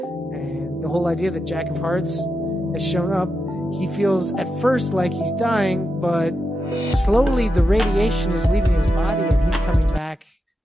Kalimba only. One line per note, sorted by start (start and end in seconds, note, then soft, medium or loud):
0.03 0.44 G5 loud
0.89 1.50 F#5 medium
1.54 1.74 E5 medium
1.75 2.16 D5 medium
2.18 3.01 E5 medium
3.48 3.89 A5 loud
4.34 4.95 G5 loud
4.99 5.20 F#5 medium
5.21 5.61 E5 loud
5.64 6.68 D5 medium
6.72 6.92 B4 medium
6.94 7.34 G5 loud
7.80 8.41 F#5 medium
8.44 8.65 E5 medium
8.65 9.06 D5 medium
9.09 9.91 E5 medium